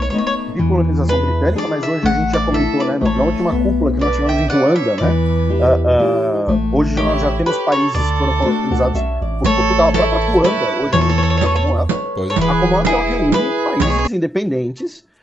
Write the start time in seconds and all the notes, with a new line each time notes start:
0.02 C#5
0.10 A3 B3 D#4 C#5
0.18 C#5
0.27 C#5
0.59 E2 E3
1.08 D4 E4 G#4 B4
1.55 D4 E4 G#4 D5
1.83 E5
2.03 A1 A3 F#5
2.33 D5
2.51 D4 E4 A4 E5
2.56 A4
2.80 B4 D5
3.01 A1 A3
3.05 A4 C#5
3.52 B1 B3
4.01 A4 B4 D5
4.26 E5 G5
4.50 A4 B4 D5 F#5
4.76 C#5 E5
4.98 E2 E3 B4 D5
5.50 D4 E4 G4
5.99 D4 E4 G4
6.47 A1 A3
6.96 E4 G4 A4 C#5
7.46 G4 A4 B4 C#5
7.72 A4 C#5
7.95 D2 D3 A4 D5
8.45 A3 D4 F#4
8.71 C#2 F#5
8.94 B1 C#4 D4 F#4 E5
9.21 A1 D5
9.44 A1 A3 A4 C#5, riq
9.94 E4 A4 B4 C#5, riq
10.22 riq
10.43 E4 A4 B4 C#5, riq
10.93 E2 E3 A4 C#5, riq
11.01 C#5
11.09 C#5
11.18 C#5
11.23 C#5
11.30 C#5
11.37 C#5, riq
11.42 A4 B4 C#5
11.56 C#5
11.67 riq
11.89 A4 B4 C#5, riq
12.30 A4 C#5
12.36 E1 E3, riq
12.41 G#4 B4
12.85 E4 G#4 B4, riq
13.11 riq
13.32 E4 G#4 B4, riq
13.80 B1 B2 G#4 C#5, riq
13.90 C#5
13.99 C#5